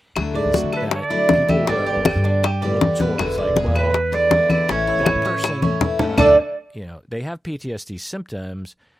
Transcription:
0.16 upright bass D2, steel-string acoustic guitar D3 F#3 A3 D4 E4, high bongo, high conga, claves
0.35 cuban tres D5, high conga
0.45 upright bass D2
0.53 steel-string acoustic guitar F#3 A3 D4 E4, cuban tres F#4, high bongo, high conga
0.64 upright bass D3
0.72 cuban tres A4, clarinet B4, high bongo, high conga, claves
0.91 muted steel-string acoustic guitar stroke, high bongo, high conga
0.95 clarinet D5
1.10 steel-string acoustic guitar F#3 A3 D4 E4, cuban tres D5, high bongo, high conga
1.29 steel-string acoustic guitar F#3 A3 D4, high bongo, low bongo, high conga
1.49 steel-string acoustic guitar F#3 A3 D4 E4, cuban tres G4, clarinet E5, high bongo, high conga, claves
1.67 upright bass G1, steel-string acoustic guitar B2 D3 G3 B3 G4, cuban tres D4, clarinet D5, high bongo, high conga
1.86 cuban tres G4, high conga
1.96 upright bass G1
2.05 steel-string acoustic guitar D3 G3 B3 G4, high bongo, high conga, claves
2.16 upright bass G2
2.24 cuban tres D4, high bongo, high conga
2.43 cuban tres G4, muted steel-string acoustic guitar stroke, high bongo, high conga, claves
2.62 steel-string acoustic guitar D3 G3 B3 G4, cuban tres D5, high bongo, high conga
2.81 steel-string acoustic guitar D3 G3 B3 G4, high bongo, low bongo, high conga
3.00 steel-string acoustic guitar D3 G3 B3 G4, cuban tres B4, high bongo, high conga
3.18 upright bass E1, steel-string acoustic guitar B2 D3 G#3 B3 E4, high bongo, high conga, claves
3.38 cuban tres D5, high conga
3.47 upright bass E1
3.56 steel-string acoustic guitar D3 G#3 B3 E4, cuban tres G#4, high bongo, high conga
3.66 upright bass E2
3.75 cuban tres B4, clarinet B4, high bongo, high conga, claves
3.94 muted steel-string acoustic guitar stroke, high bongo, high conga
4.12 steel-string acoustic guitar D3 G#3 B3 E4, cuban tres D5, clarinet D5, high bongo, high conga
4.31 steel-string acoustic guitar D3 G#3 B3 E4, high bongo, low bongo, high conga
4.50 steel-string acoustic guitar D3 G#3 B3 E4, cuban tres E4, clarinet D5, high bongo, high conga, claves
4.68 upright bass A1, steel-string acoustic guitar E3 A3 C#4 E4, cuban tres C#4, clarinet C#5, high bongo, high conga
4.87 cuban tres E4, high conga
4.97 upright bass A1
5.06 steel-string acoustic guitar E3 A3, high bongo, high conga, claves
5.15 upright bass A2
5.25 cuban tres C#4, high bongo, high conga
5.44 cuban tres E4, muted steel-string acoustic guitar stroke, high bongo, high conga, claves
5.62 steel-string acoustic guitar A3 C#4 E4, cuban tres C#5, high bongo, high conga
5.81 steel-string acoustic guitar E3 A3 C#4 E4, high bongo, low bongo, low conga
5.99 steel-string acoustic guitar A3 C#4 E4, cuban tres A4, high bongo, low conga
6.18 upright bass D2, steel-string acoustic guitar D3 F#3 A3 D4 E4, cuban tres D4 A4 D5, clarinet A4, low bongo, low conga, claves

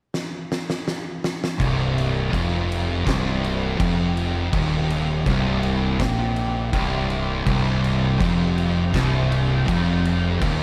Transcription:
0.14 snare
0.52 snare
0.70 snare
0.88 snare
1.24 snare
1.44 snare
1.58 fingered electric bass C1, distorted electric guitar C2, synth drone C3 C4 G4, kick, crash
1.98 crash
2.33 fingered electric bass F1, distorted electric guitar F2, kick, crash
2.72 crash
3.06 fingered electric bass C1, distorted electric guitar C2, kick, snare, crash
3.44 crash
3.80 fingered electric bass F1, distorted electric guitar F2, kick, crash
4.17 crash
4.53 fingered electric bass D#1, distorted electric guitar D#2, kick, crash
4.90 crash
5.26 fingered electric bass C1, distorted electric guitar C2, kick, snare, crash
5.63 crash
6.00 fingered electric bass A#1, distorted electric guitar A#2, kick, snare, crash
6.36 crash
6.72 fingered electric bass C1, distorted electric guitar C2, kick, crash
7.10 crash
7.46 fingered electric bass C1, distorted electric guitar C2, kick, crash
7.84 crash
8.21 fingered electric bass F1, distorted electric guitar F2, kick, snare, crash
8.58 crash
8.94 fingered electric bass C1, distorted electric guitar C2, kick, snare, crash
9.32 crash
9.67 fingered electric bass F1, distorted electric guitar F2, kick, crash
10.05 crash
10.40 fingered electric bass D#1, distorted electric guitar D#2, kick, crash

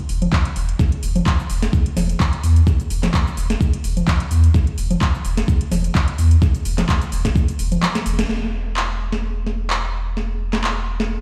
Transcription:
0.09 sub bass E1, open hi-hat
0.22 closed hi-hat, low conga
0.33 kick, clap
0.45 closed hi-hat
0.56 sub bass E1, open hi-hat
0.69 closed hi-hat
0.79 kick, snare, shaker
0.92 closed hi-hat
1.03 sub bass E1, open hi-hat, shaker
1.16 closed hi-hat, low conga, shaker
1.26 kick, clap, shaker
1.40 shaker
1.50 sub bass E1, open hi-hat, shaker
1.63 snare, closed hi-hat, shaker
1.73 kick, shaker
1.86 closed hi-hat
1.97 sub bass E1, snare, open hi-hat, low conga, shaker
2.10 closed hi-hat, shaker
2.20 kick, clap, shaker
2.33 closed hi-hat
2.43 sub bass E2, open hi-hat, shaker
2.56 closed hi-hat, shaker
2.67 kick, snare, shaker
2.80 closed hi-hat, shaker
2.90 sub bass E1, open hi-hat, shaker
3.03 snare, clap, closed hi-hat, low conga, shaker
3.14 kick, clap, shaker
3.27 shaker
3.37 sub bass E1, open hi-hat, shaker
3.50 snare, closed hi-hat, shaker
3.61 kick, shaker
3.73 closed hi-hat
3.84 sub bass E1, open hi-hat, shaker
3.97 closed hi-hat, low conga, shaker
4.08 kick, clap, shaker
4.20 closed hi-hat
4.31 sub bass E2, open hi-hat, shaker
4.44 closed hi-hat, shaker
4.54 kick, snare, shaker
4.67 closed hi-hat
4.78 sub bass E1, open hi-hat, shaker
4.91 closed hi-hat, low conga, shaker
5.01 kick, clap, shaker
5.15 shaker
5.25 sub bass E1, open hi-hat, shaker
5.37 snare, closed hi-hat, shaker
5.48 kick, shaker
5.61 closed hi-hat
5.71 sub bass E1, snare, open hi-hat, low conga, shaker
5.84 closed hi-hat, shaker
5.95 kick, clap, shaker
6.08 closed hi-hat
6.18 sub bass E2, open hi-hat, shaker
6.31 closed hi-hat, shaker
6.42 kick, snare, shaker
6.55 closed hi-hat, shaker
6.65 sub bass E1, open hi-hat, shaker
6.78 snare, clap, closed hi-hat, low conga, shaker
6.89 kick, clap, shaker
7.02 closed hi-hat, shaker
7.12 sub bass E1, open hi-hat, shaker
7.25 kick, snare, closed hi-hat, shaker
7.36 kick, shaker
7.48 closed hi-hat, shaker
7.59 sub bass E1, open hi-hat, shaker
7.72 closed hi-hat, low conga, shaker
7.82 clap, high tom, shaker
7.95 snare, closed hi-hat, shaker
8.06 sub bass E1, open hi-hat, shaker
8.19 snare, closed hi-hat, shaker
8.29 sub bass E1, snare
8.76 clap
9.12 snare
9.47 snare
9.70 clap
10.17 snare
10.53 snare, clap
10.64 clap
11.00 snare

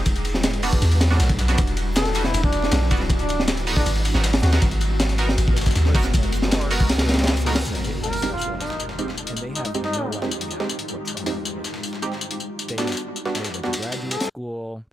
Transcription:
Already playing: 808-style bass E1
0.06 ambient pad G3 D4 E4 F#4, kick, ride, tambourine
0.16 closed hi-hat
0.25 ride, tambourine
0.34 snare
0.43 snare, ride, tambourine
0.53 closed hi-hat, ride
0.62 synth stab G3 B3 D4 F#4, open hi-hat, tambourine
0.73 kick, snare
0.82 808-style bass E2, snare, ride, tambourine
0.91 closed hi-hat, ride
1.01 snare, ride, tambourine
1.10 synth stab G3 B3 D4 F#4, snare
1.20 808-style bass B1, snare, ride, tambourine
1.29 kick, closed hi-hat
1.39 snare, ride, tambourine
1.48 synth stab G3 B3 D4 F#4, snare, tambourine
1.58 808-style bass E1, kick, ride, tambourine
1.67 closed hi-hat
1.77 ride, tambourine
1.96 muted trumpet A4, snare, ride, tambourine
2.05 snare, closed hi-hat
2.15 synth stab G3 B3 D4 F#4, open hi-hat, ride
2.24 muted trumpet E4, snare
2.34 808-style bass E1, ride, tambourine
2.43 muted trumpet D4, kick
2.52 snare, ride, tambourine
2.62 snare
2.71 808-style bass B1, snare, ride, tambourine
2.81 snare
2.91 808-style bass D1, synth stab G3 B3 D4 F#4, kick, ride, tambourine
3.00 snare
3.10 kick, ride, tambourine
3.19 muted trumpet D4, closed hi-hat
3.29 ride, tambourine
3.39 snare
3.48 snare, ride, tambourine
3.57 closed hi-hat, ride
3.67 synth stab B3 D#4 F#4 A#4, open hi-hat, tambourine
3.76 muted trumpet D4, kick, snare
3.86 808-style bass G#1, ambient pad G#3 B3 A#4, ride, tambourine
3.95 ride
4.05 ride, tambourine
4.14 808-style bass G#1, synth stab B3 D#4 F#4 A#4, snare
4.24 snare, ride, tambourine
4.33 snare, closed hi-hat
4.43 808-style bass D#2, muted trumpet F#4, snare, ride, tambourine
4.52 synth stab B3 D#4 F#4 A#4, muted trumpet F#4, snare, ride
4.62 808-style bass G#1, kick, ride, tambourine
4.71 closed hi-hat
4.81 ride, tambourine
5.00 snare, ride, tambourine
5.09 snare, closed hi-hat
5.18 synth stab B3 D#4 F#4 A#4, open hi-hat, ride
5.29 snare
5.38 808-style bass G#1, ride, tambourine
5.48 kick
5.57 snare, ride, tambourine
5.61 snare, tambourine
5.66 kick, snare, tambourine
5.71 snare, tambourine
5.75 808-style bass D#2, snare, ride, tambourine
5.85 snare
5.95 808-style bass F#1, synth stab B3 D#4 F#4 A#4, kick, ride, tambourine
6.04 snare
6.13 kick, ride, tambourine
6.23 closed hi-hat
6.32 ride, tambourine
6.42 snare
6.51 snare, ride, tambourine
6.61 closed hi-hat, ride
6.71 synth stab B3 D#4 F#4 A#4, open hi-hat, tambourine
6.80 kick, snare
6.89 808-style bass C#2, snare, ride, tambourine
6.98 snare, ride
7.08 snare, ride, tambourine
7.14 snare, ride
7.18 snare, ride
7.24 snare, ride
7.27 snare, ride, tambourine
7.37 closed hi-hat, ride
7.46 synth stab B3 D#4 F#4 A#4, snare, open hi-hat, tambourine
7.55 snare, ride
7.65 ambient pad G#3 D#4 F4 G4, tambourine, impact
7.75 closed hi-hat
7.84 tambourine
8.03 muted trumpet A#4, tambourine
8.13 closed hi-hat
8.22 synth stab G#3 C4 D#4 G4, open hi-hat
8.32 muted trumpet F4
8.41 tambourine
8.60 muted trumpet D#4, snare, tambourine
8.70 snare
8.80 tambourine
8.89 snare
8.98 synth stab G#3 C4 D#4 G4, tambourine
9.08 snare
9.17 tambourine
9.27 closed hi-hat
9.36 tambourine
9.55 muted trumpet D#4, tambourine
9.65 muted trumpet D#4, closed hi-hat
9.74 synth stab G#3 C4 D#4 G4, tambourine
9.83 muted trumpet D#4, snare
9.93 tambourine
10.12 tambourine
10.22 synth stab G#3 C4 D#4 G4, snare
10.31 tambourine
10.41 closed hi-hat
10.50 tambourine
10.60 synth stab G#3 C4 D#4 G4, snare
10.69 tambourine
10.79 closed hi-hat
10.88 tambourine
11.07 tambourine
11.17 closed hi-hat
11.26 synth stab G#3 C4 D#4 G4, open hi-hat
11.45 tambourine
11.64 snare, tambourine
11.74 snare
11.83 tambourine
11.93 snare
12.02 synth stab G#3 C4 D#4 G4, tambourine
12.12 snare
12.21 ambient pad G3 D4 E4 F#4, tambourine
12.31 closed hi-hat
12.40 tambourine
12.59 tambourine
12.68 closed hi-hat
12.78 synth stab G3 B3 D4 F#4, snare, tambourine
12.87 snare, tambourine
12.92 snare, tambourine
12.97 tambourine
13.16 tambourine
13.25 synth stab G3 B3 D4 F#4, snare
13.35 snare, tambourine
13.44 snare, tambourine
13.54 tambourine
13.63 synth stab G3 B3 D4 F#4, snare
13.73 ride, tambourine
13.82 closed hi-hat
13.92 ride, tambourine
14.11 muted trumpet A4, ride, tambourine
14.20 snare, closed hi-hat

